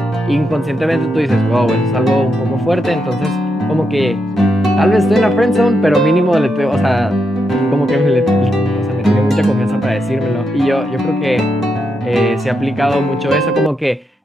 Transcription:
0.00 0.49 A#2 medium
0.00 0.11 F3 medium
0.00 0.76 A#3 medium
0.00 0.12 D4 soft
0.00 0.51 G4 medium
0.12 1.27 F3 medium
0.12 1.29 F4 medium
0.50 1.15 A#2 medium
0.78 1.27 A#3 soft
0.91 1.16 C3 medium
1.16 1.28 A#2 medium
1.29 2.05 A2 medium
1.29 1.67 E3 medium
1.29 1.94 C4 medium
1.29 1.54 E4 medium
1.29 1.68 A4 medium
1.56 2.82 E4 medium
1.68 2.84 E3 medium
1.68 2.06 A4 medium
1.94 2.83 C4 soft
2.06 2.82 A2 medium
2.06 2.21 F#4 loud
2.32 2.84 G4 medium
2.45 2.70 B2 medium
2.71 2.83 C3 medium
2.84 4.37 D3 medium
2.84 3.21 F#3 medium
2.84 4.38 C4 medium
2.84 3.60 F#4 medium
2.84 3.00 A4 loud
3.11 3.25 B4 loud
3.22 3.98 F#3 medium
3.22 4.39 C5 medium
3.60 4.36 A2 medium
3.60 4.36 F#4 soft
3.99 4.36 F#3 medium
4.36 5.91 G2 medium
4.36 4.75 G3 medium
4.36 5.02 B3 medium
4.36 5.42 D4 medium
4.36 4.63 F#4 soft
4.64 5.15 F#4 medium
4.77 5.54 G3 medium
5.04 5.92 B3 soft
5.16 5.92 D3 medium
5.16 5.54 B4 loud
5.42 5.96 D4 soft
5.55 5.92 G3 medium
5.55 5.93 A4 medium
5.94 6.69 D3 medium
5.94 6.31 A3 medium
5.94 6.70 F4 medium
5.94 6.70 A4 medium
5.94 6.32 C5 loud
6.33 6.69 A3 medium
6.33 7.49 D5 medium
6.71 7.47 G2 medium
6.71 7.10 G3 soft
6.71 7.35 B3 medium
6.71 6.96 F4 medium
6.97 7.47 F4 soft
7.11 7.47 G3 medium
7.36 7.47 B3 soft
7.49 7.87 C3 medium
7.49 7.88 E3 medium
7.49 9.03 B3 medium
7.49 8.90 D4 medium
7.88 8.64 E3 medium
7.88 8.26 B4 medium
8.26 9.02 G2 medium
8.26 8.52 F#4 medium
8.52 9.03 G4 loud
8.66 9.03 E3 medium
8.91 9.02 D4 soft
9.04 9.79 G#2 medium
9.04 9.42 G#3 medium
9.04 9.68 C4 medium
9.04 9.80 F#4 medium
9.04 9.30 G#4 loud
9.30 9.43 A#4 medium
9.43 9.79 G#3 medium
9.43 9.81 C5 loud
9.69 9.80 C4 soft
9.82 10.57 A2 medium
9.82 10.20 E3 soft
9.82 10.45 C#4 medium
9.82 10.07 E4 medium
10.08 10.57 E4 medium
10.21 10.59 E3 medium
10.46 10.57 C#4 soft
10.59 11.75 D3 medium
10.59 10.96 F#3 soft
10.59 12.12 C#4 medium
10.59 10.84 D4 medium
10.59 10.98 F#4 medium
10.85 11.23 D4 soft
10.97 12.11 F#3 medium
10.97 11.36 F#4 medium
11.24 12.12 D4 soft
11.36 12.11 A2 medium
11.36 11.62 A4 loud
11.62 12.13 F#4 medium
11.75 12.00 C#3 medium
12.01 12.13 B2 soft
12.13 12.89 A2 medium
12.13 12.40 G4 medium
12.40 12.52 F#4 medium
12.52 12.77 B2 medium
12.77 12.89 C3 medium
12.90 13.66 D3 medium
12.90 13.29 F#3 medium
12.90 13.66 C4 medium
12.90 13.30 A4 medium
13.29 13.54 E3 medium
13.29 13.55 C5 medium
13.54 13.66 F#3 medium
13.54 13.66 G4 medium

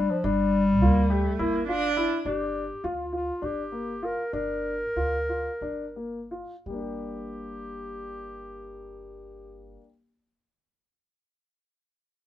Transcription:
0.00 0.12 G3 medium
0.00 0.14 D4 medium
0.10 0.26 F3 medium
0.24 0.82 G1 medium
0.24 1.68 G3 loud
0.24 0.60 D4 medium
0.82 1.26 D2 medium
0.82 1.13 A#3 medium
0.82 1.00 F4 medium
1.10 1.41 A3 medium
1.10 1.28 G4 medium
1.39 2.06 G1 medium
1.39 1.67 A#3 medium
1.39 1.57 E4 medium
1.67 2.21 D4 loud
1.67 1.87 F4 medium
1.97 2.15 E4 medium
2.25 2.70 G1 medium
2.25 2.62 D4 medium
2.25 2.87 G4 medium
2.84 3.29 D2 medium
2.84 3.02 F4 medium
2.84 3.14 F4 medium
3.13 3.31 F4 medium
3.13 3.46 F4 medium
3.42 4.12 G1 medium
3.42 3.61 D4 medium
3.42 4.06 G4 medium
3.72 3.91 A#3 medium
4.02 4.22 F4 medium
4.02 4.34 A#4 medium
4.33 4.82 G1 medium
4.33 4.73 D4 medium
4.33 6.27 A#4 medium
4.96 5.46 D2 medium
4.96 5.17 F4 medium
5.29 5.50 F4 medium
5.61 6.42 G1 medium
5.61 5.83 D4 medium
5.96 6.18 A#3 soft
6.31 6.53 F4 medium
6.66 9.76 G1 medium
6.66 9.76 G3 soft
6.66 9.76 G4 medium
6.70 9.80 A#3 soft
6.70 9.84 D4 soft
6.78 9.88 G4 soft

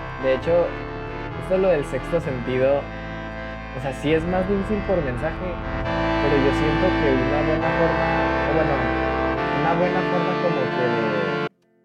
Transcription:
0.00 0.38 C1 medium
0.00 0.38 C2 medium
0.00 0.16 C3 soft
0.00 0.34 C5 medium
0.19 0.38 C4 medium
0.19 0.38 E4 medium
0.41 1.26 D1 medium
0.41 1.26 D2 medium
0.41 1.27 A4 loud
0.62 0.81 B3 medium
0.62 0.81 F4 medium
0.85 1.05 F3 medium
1.08 1.26 B3 soft
1.08 1.26 F4 soft
1.29 2.17 E1 medium
1.29 2.17 E2 medium
1.29 2.17 G#4 medium
1.52 1.71 D4 soft
1.52 1.71 F4 soft
1.74 1.94 E3 soft
1.98 2.16 D4 soft
1.98 2.17 F4 soft
2.20 5.80 A1 medium
2.20 5.80 A2 medium
2.20 4.89 C5 medium
2.44 2.62 C4 soft
2.44 2.62 E4 soft
2.67 2.86 E3 soft
2.89 3.27 C4 soft
2.89 3.27 E4 soft
3.35 3.54 C4 soft
3.35 3.54 E4 soft
3.58 3.77 A3 soft
3.80 3.99 C4 medium
3.80 3.99 E4 medium
4.03 5.80 E1 medium
4.03 5.79 E2 medium
4.26 4.44 C4 soft
4.26 4.45 E4 medium
4.49 4.69 E3 soft
4.70 5.09 C4 soft
4.70 5.09 E4 medium
5.15 5.35 C4 soft
5.15 5.35 E4 soft
5.39 5.59 A3 soft
5.62 5.80 C4 soft
5.62 5.81 E4 soft
5.84 7.56 A1 medium
5.84 7.56 A2 medium
5.84 7.56 E3 medium
5.84 7.56 C4 medium
5.84 7.56 E4 medium
5.84 7.12 A4 loud
5.84 7.12 D5 loud
7.16 7.53 C5 loud
7.60 9.33 C2 medium
7.60 9.33 C3 medium
7.60 9.33 E3 medium
7.60 9.33 A3 medium
7.60 8.46 C4 medium
7.60 8.46 E4 medium
7.60 8.46 A4 loud
8.48 9.34 G4 loud
9.35 11.48 D3 medium
9.35 11.48 F3 medium
9.35 11.48 A3 medium
9.35 9.73 C4 medium
9.35 9.74 D4 medium
9.35 9.74 F4 loud
9.80 10.68 D4 medium
9.80 10.68 F4 medium
9.80 10.68 A4 loud
10.70 11.48 F4 medium
10.70 11.48 A4 medium
10.70 11.48 D5 loud

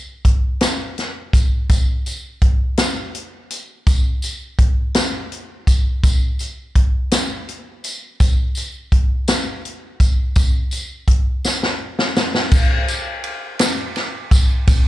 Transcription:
0.25 kick medium
0.25 closed hi-hat medium
0.61 snare medium
0.61 closed hi-hat medium
0.61 tambourine medium
0.98 snare soft
0.98 closed hi-hat soft
1.33 kick medium
1.33 closed hi-hat medium
1.33 tambourine soft
1.69 kick medium
1.69 closed hi-hat medium
1.69 tambourine medium
2.06 closed hi-hat soft
2.06 tambourine soft
2.41 kick medium
2.41 closed hi-hat medium
2.77 snare medium
2.77 closed hi-hat medium
2.77 tambourine medium
3.15 closed hi-hat soft
3.50 closed hi-hat medium
3.50 tambourine soft
3.87 kick loud
3.87 closed hi-hat medium
3.87 tambourine medium
4.22 closed hi-hat soft
4.22 tambourine soft
4.58 kick medium
4.58 closed hi-hat medium
4.94 snare medium
4.94 closed hi-hat medium
4.94 tambourine medium
5.32 closed hi-hat soft
5.67 kick medium
5.67 closed hi-hat medium
5.67 tambourine soft
6.03 kick medium
6.03 closed hi-hat medium
6.03 tambourine soft
6.39 closed hi-hat soft
6.39 tambourine soft
6.75 kick medium
6.75 closed hi-hat medium
7.11 snare medium
7.11 closed hi-hat medium
7.11 tambourine medium
7.49 closed hi-hat soft
7.84 closed hi-hat medium
7.84 tambourine medium
8.20 kick medium
8.20 closed hi-hat medium
8.20 tambourine medium
8.55 closed hi-hat soft
8.55 tambourine soft
8.92 kick medium
8.92 closed hi-hat medium
9.28 snare medium
9.28 closed hi-hat medium
9.28 tambourine medium
9.65 closed hi-hat soft
10.00 kick medium
10.00 closed hi-hat medium
10.00 tambourine soft
10.36 kick loud
10.36 closed hi-hat medium
10.36 tambourine soft
10.71 closed hi-hat soft
10.71 tambourine soft
11.08 kick medium
11.08 closed hi-hat medium
11.44 snare soft
11.44 tambourine medium
11.63 snare soft
11.99 snare medium
12.17 snare medium
12.17 tambourine soft
12.35 snare medium
12.51 kick loud
12.51 crash medium
12.51 tambourine medium
12.88 ride soft
12.88 tambourine medium
13.24 ride soft
13.59 snare medium
13.59 ride medium
13.59 tambourine medium
13.96 snare soft
13.96 ride soft
14.31 kick medium
14.31 ride soft
14.31 tambourine medium
14.67 kick loud
14.67 ride medium
14.67 tambourine medium

